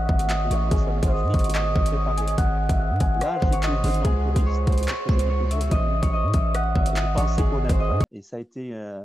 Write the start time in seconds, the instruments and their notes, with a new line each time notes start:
Already playing: harp C#5 F#5
0.09 808-style bass G#1, harp E5, kick
0.19 closed hi-hat
0.29 harp D#5, clap, closed hi-hat
0.51 808-style bass A1, harp C#5, closed hi-hat
0.71 808-style bass G#1, harp G#4, kick, closed hi-hat
1.03 808-style bass G#1, harp C5, kick, closed hi-hat
1.13 harp D#5
1.24 808-style bass G#2
1.34 808-style bass G#1, harp C#5, kick, closed hi-hat
1.39 closed hi-hat
1.44 closed hi-hat
1.50 closed hi-hat
1.55 harp D#5, clap, closed hi-hat
1.75 808-style bass G#1, harp C#5, kick
1.86 closed hi-hat
1.96 harp D#5
2.17 harp G#5, closed hi-hat
2.27 closed hi-hat
2.38 808-style bass G#1, harp F#5, kick, closed hi-hat
2.69 808-style bass G#1, harp E5, kick, closed hi-hat
2.79 harp F#5
2.90 808-style bass G#2
3.00 808-style bass G#1, harp G#5, kick, closed hi-hat
3.21 harp C5, cross-stick, closed hi-hat
3.42 808-style bass G#1, kick
3.52 harp C#5, closed hi-hat
3.63 harp D#5, clap, closed hi-hat
3.84 808-style bass G#1, harp C5, closed hi-hat, open hi-hat
3.94 closed hi-hat
4.05 808-style bass C#2, harp G#4, kick, closed hi-hat
4.36 808-style bass C#2, harp C5, kick, closed hi-hat
4.46 harp C#5
4.67 808-style bass C#2, harp C5, kick, closed hi-hat
4.72 closed hi-hat
4.78 closed hi-hat
4.83 closed hi-hat
4.88 harp C#5, clap, closed hi-hat
5.09 808-style bass C#2, harp C5, kick
5.19 closed hi-hat
5.30 harp C#5
5.51 harp E5, closed hi-hat
5.61 closed hi-hat
5.71 808-style bass A1, harp D#5, kick, closed hi-hat
6.03 808-style bass A1, harp C#5, kick, closed hi-hat
6.13 harp D#5
6.23 808-style bass A2
6.34 808-style bass A1, harp E5, kick, closed hi-hat
6.55 harp F#5, cross-stick, closed hi-hat
6.75 808-style bass G#1, harp E5, kick
6.86 closed hi-hat
6.96 harp D#5, clap, closed hi-hat
7.17 808-style bass A1, harp C#5, closed hi-hat
7.38 808-style bass G#1, harp G#4, kick, closed hi-hat, riser
7.69 808-style bass G#1, harp C5, kick, closed hi-hat
7.80 harp D#5
7.90 808-style bass G#2
8.01 808-style bass G#1, harp C#5, kick, closed hi-hat